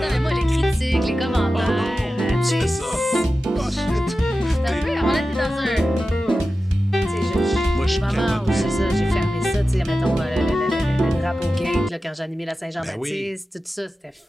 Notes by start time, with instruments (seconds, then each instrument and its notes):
0.00 tenor saxophone G4
0.09 upright bass B1, tenor saxophone A4, kick, hi-hat pedal, ride
0.29 tenor saxophone F4, ride
0.41 upright bass C2, tenor saxophone E4, kick, ride
0.63 tenor saxophone G4
0.72 upright bass D2, kick, hi-hat pedal, ride
0.92 grand piano G3 A#3 C4 D4 E4, tenor saxophone B3, kick, ride
1.03 upright bass E2, tenor saxophone C4, ride
1.23 tenor saxophone B3, ride
1.34 upright bass F2, grand piano G3 A#3 C4 D4 E4, tenor saxophone A#3, kick, hi-hat pedal, ride
1.56 tenor saxophone A3
1.66 upright bass G2, grand piano G3 A3 B3 D4 F4, tenor saxophone B3, kick, ride
1.86 muted upright bass stroke, ride
1.97 upright bass A2, kick, hi-hat pedal, ride
2.17 grand piano G3 A3 B3 D4 G4, tenor saxophone E4, snare
2.29 upright bass B2, tenor saxophone F4, kick, ride
2.51 tenor saxophone E4
2.60 upright bass E2, tenor saxophone G4, kick, hi-hat pedal, ride
2.80 tenor saxophone B4, muted upright bass stroke, ride
2.92 upright bass D2, tenor saxophone C5, kick, ride
3.12 grand piano F3 A3 C4 D4 E4, tenor saxophone F4, snare
3.24 upright bass C2, kick, hi-hat pedal, ride
3.43 grand piano G3 A3 B3 D4 F4, ride
3.56 upright bass G1, kick
3.77 tenor saxophone D4
3.87 upright bass B1, tenor saxophone F4, hi-hat pedal, high tom
4.07 tenor saxophone A4, high tom
4.18 upright bass C2, tenor saxophone A#4, kick, crash
4.29 tenor saxophone G4, snare
4.40 tenor saxophone E4, snare
4.50 upright bass D2, tenor saxophone C4, kick, hi-hat pedal, ride
4.69 tenor saxophone D4, ride
4.81 upright bass E2, tenor saxophone E4, kick, ride
5.01 grand piano G3 A#3 C4 D4 E4, tenor saxophone F4, kick
5.13 upright bass D2, tenor saxophone D4, kick, hi-hat pedal, ride
5.33 tenor saxophone C4, snare, ride
5.45 upright bass C#2, tenor saxophone C#4, kick, ride
5.65 tenor saxophone A#3, snare
5.76 upright bass D#2, grand piano G3 A#3 C#4 D#4 E4, tenor saxophone C4, kick, hi-hat pedal, ride
5.96 tenor saxophone A3, snare, ride
6.08 upright bass E2, tenor saxophone A#3, kick, ride
6.27 grand piano G3 A#3 C#4 D#4 E4, muted upright bass stroke, snare
6.40 upright bass F#2, kick, hi-hat pedal, ride
6.71 upright bass G2, kick, ride
6.93 tenor saxophone G4
7.02 upright bass F2, kick, hi-hat pedal, ride
7.06 tenor saxophone F4
7.21 snare, ride
7.33 upright bass E2, grand piano G3 A3 B3 D4 F4, tenor saxophone G4, kick, ride
7.52 tenor saxophone F4, muted upright bass stroke, kick
7.64 upright bass D2, kick, hi-hat pedal, ride
7.84 tenor saxophone G4, kick, ride
7.96 upright bass B1, kick, ride
8.07 snare
8.15 grand piano F3 A3 B3 D4 F4, snare, ride
8.28 upright bass A1, kick, hi-hat pedal, ride
8.47 grand piano G3 G#3 C4 D4 E4, tenor saxophone G4, kick, ride
8.59 upright bass E1, tenor saxophone F4, kick, snare, ride
8.78 kick
8.90 upright bass G#1, tenor saxophone G4, kick, hi-hat pedal, ride
9.10 tenor saxophone F4, kick, ride
9.22 upright bass A1, kick, ride
9.42 tenor saxophone G4, snare
9.53 upright bass B1, kick, hi-hat pedal, ride
9.73 ride
9.85 upright bass C2, tenor saxophone E4, kick, ride
10.04 grand piano G3 A3 B3 C4 E4, tenor saxophone G3, snare
10.16 upright bass E2, kick, hi-hat pedal, ride
10.21 tenor saxophone B3
10.36 grand piano F#3 A3 C4 D4 F#4, kick, ride
10.40 tenor saxophone E4
10.48 upright bass D2, kick, ride
10.52 tenor saxophone F#4
10.68 tenor saxophone E4, snare
10.79 upright bass C2, tenor saxophone D4, kick, hi-hat pedal, ride
10.99 grand piano F#3 A3 C4 D4 E4, ride
11.03 tenor saxophone C#4
11.11 upright bass E2, tenor saxophone C4, kick, ride
11.42 upright bass F#2, kick, hi-hat pedal, ride
11.53 snare
11.62 tenor saxophone F4, muted upright bass stroke, snare
11.73 upright bass G2, grand piano G3 A3 B3 D4 F4, kick, ride